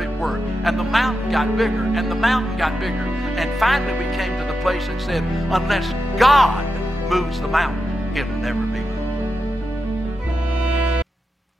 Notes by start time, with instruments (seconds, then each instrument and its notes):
Already playing: sub bass F#1, felt piano F#2 A3 D4 E4 F#4 A4, cello A3, string section A3 F#4 D5, viola D4
0.06 felt piano F#4
0.25 felt piano F#2, viola C#3, cello A3, string section C#5
0.45 viola F#3, felt piano C#4
0.65 viola A3, felt piano D4
0.84 felt piano C#4, viola C#4
1.03 felt piano A3, viola A3
1.24 viola F#3, felt piano F#4
1.44 viola C#3, felt piano A4
1.64 viola F#3, felt piano C#4
1.84 viola A3, felt piano F#4
2.03 viola C#4, felt piano A4
2.24 viola A3, felt piano C#4
2.44 viola F#3, felt piano F#4
2.63 sub bass F#1, felt piano F#2, viola D3, cello B3, string section B3 F#4 D5
2.85 viola F#3, felt piano D4
3.06 viola B3, felt piano E4
3.25 felt piano D4, viola D4
3.45 felt piano B3, viola B3
3.66 viola F#3, felt piano F#4
3.86 viola D3, felt piano B4
4.05 viola F#3, felt piano D4
4.27 viola B3, felt piano F#4
4.47 viola D4, felt piano B4
4.68 viola B3, felt piano D4
4.88 viola F#3, felt piano F#4
5.07 sub bass E1, felt piano E2, viola E3, cello G3, string section G4 E5
5.29 viola G3, felt piano E4
5.49 viola B3, felt piano F#4
5.70 viola E4, felt piano E4
5.90 viola B3, felt piano B3
6.12 viola G3, felt piano G4
6.33 viola E3, felt piano B4
6.55 viola G3, felt piano E4
6.76 viola B3, felt piano G4
6.97 viola E4
7.01 felt piano B4
7.19 viola B3, felt piano E4
7.42 viola G3, felt piano G4
7.63 sub bass F#1, felt piano F#2, viola D3, cello A3, string section A3 F#4 D5
7.86 viola F#3, felt piano D4
8.08 viola A3, felt piano E4
8.30 viola D4, felt piano D4
8.53 felt piano A3, viola A3
8.75 viola F#3, felt piano A4
8.97 viola D3, felt piano D4
9.18 viola F#3, felt piano A3
9.39 viola A3, felt piano A4
9.61 viola D4, felt piano D4
9.84 viola A3, felt piano A3
10.04 viola F#3, felt piano A4
10.24 sub bass B1, felt piano B1, string section B3 F#4 D5, cello E4, viola B4
10.67 felt piano B3